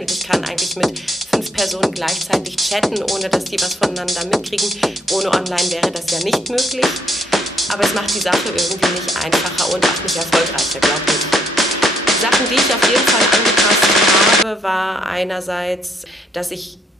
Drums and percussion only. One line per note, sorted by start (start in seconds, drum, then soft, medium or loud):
0.08 open hi-hat loud
0.21 closed hi-hat soft
0.33 kick loud
0.33 closed hi-hat medium
0.46 closed hi-hat soft
0.58 open hi-hat loud
0.71 closed hi-hat soft
0.83 kick loud
0.83 closed hi-hat medium
0.96 closed hi-hat soft
1.08 open hi-hat loud
1.21 closed hi-hat soft
1.33 kick loud
1.33 closed hi-hat medium
1.46 closed hi-hat soft
1.58 open hi-hat loud
1.71 closed hi-hat soft
1.83 kick loud
1.83 closed hi-hat medium
1.96 closed hi-hat soft
2.08 open hi-hat loud
2.21 closed hi-hat soft
2.33 kick loud
2.33 closed hi-hat medium
2.46 closed hi-hat soft
2.58 open hi-hat loud
2.71 closed hi-hat soft
2.83 kick loud
2.83 closed hi-hat medium
2.96 closed hi-hat soft
3.08 open hi-hat loud
3.21 closed hi-hat soft
3.33 kick loud
3.33 closed hi-hat medium
3.46 closed hi-hat soft
3.58 open hi-hat loud
3.71 closed hi-hat soft
3.83 kick loud
3.83 closed hi-hat medium
3.96 closed hi-hat soft
4.08 open hi-hat loud
4.21 closed hi-hat soft
4.33 kick loud
4.33 closed hi-hat medium
4.46 closed hi-hat soft
4.58 open hi-hat loud
4.71 closed hi-hat soft
4.83 kick loud
4.83 closed hi-hat medium
4.96 closed hi-hat soft
5.08 open hi-hat loud
5.21 closed hi-hat soft
5.33 kick loud
5.33 closed hi-hat medium
5.46 closed hi-hat soft
5.58 open hi-hat loud
5.71 closed hi-hat soft
5.83 kick loud
5.83 closed hi-hat medium
5.96 closed hi-hat soft
6.08 open hi-hat loud
6.21 closed hi-hat soft
6.33 kick loud
6.33 closed hi-hat medium
6.46 closed hi-hat soft
6.58 open hi-hat loud
6.71 closed hi-hat soft
6.83 kick loud
6.83 snare soft
6.83 closed hi-hat medium
6.96 closed hi-hat soft
7.08 open hi-hat loud
7.21 closed hi-hat soft
7.33 kick loud
7.33 snare soft
7.33 closed hi-hat medium
7.46 closed hi-hat soft
7.58 open hi-hat loud
7.71 closed hi-hat soft
7.83 kick loud
7.83 snare medium
7.83 closed hi-hat medium
7.96 closed hi-hat soft
8.08 open hi-hat loud
8.21 closed hi-hat soft
8.33 kick loud
8.33 snare medium
8.33 closed hi-hat medium
8.46 closed hi-hat soft
8.58 open hi-hat loud
8.71 closed hi-hat soft
8.83 kick loud
8.83 snare medium
8.83 closed hi-hat medium
8.96 closed hi-hat soft
9.08 open hi-hat loud
9.21 closed hi-hat soft
9.33 kick loud
9.33 snare medium
9.33 closed hi-hat medium
9.46 closed hi-hat soft
9.58 open hi-hat loud
9.71 closed hi-hat soft
9.83 kick loud
9.83 snare medium
9.83 closed hi-hat medium
9.96 closed hi-hat soft
10.08 open hi-hat loud
10.21 closed hi-hat soft
10.33 kick loud
10.33 snare medium
10.33 closed hi-hat medium
10.46 closed hi-hat soft
10.58 open hi-hat loud
10.71 closed hi-hat soft
10.83 kick loud
10.83 snare medium
10.83 closed hi-hat medium
10.96 closed hi-hat soft
11.08 snare medium
11.08 open hi-hat loud
11.21 closed hi-hat soft
11.33 kick loud
11.33 snare medium
11.33 closed hi-hat medium
11.46 closed hi-hat soft
11.58 snare medium
11.58 open hi-hat loud
11.71 closed hi-hat soft
11.83 kick loud
11.83 snare medium
11.83 closed hi-hat medium
11.96 closed hi-hat soft
12.08 snare medium
12.08 open hi-hat loud
12.21 closed hi-hat soft
12.33 kick loud
12.33 snare medium
12.33 closed hi-hat medium
12.46 closed hi-hat soft
12.58 snare medium
12.58 open hi-hat loud
12.71 closed hi-hat soft
12.83 kick loud
12.83 snare medium
12.83 closed hi-hat medium
12.96 snare medium
12.96 closed hi-hat soft
13.08 snare medium
13.08 open hi-hat medium
13.21 snare medium
13.21 closed hi-hat soft
13.33 kick loud
13.33 snare loud
13.33 closed hi-hat medium
13.46 snare medium
13.46 closed hi-hat soft
13.58 snare loud
13.58 open hi-hat loud
13.71 snare medium
13.71 closed hi-hat soft
13.83 kick loud
13.83 snare loud
13.83 closed hi-hat medium
13.90 snare medium
13.96 snare medium
13.96 closed hi-hat soft
14.02 snare medium
14.08 snare loud
14.08 open hi-hat loud
14.15 snare medium
14.21 kick medium
14.21 snare medium
14.21 closed hi-hat soft
14.27 snare loud
14.33 kick loud
14.33 snare loud
14.33 closed hi-hat medium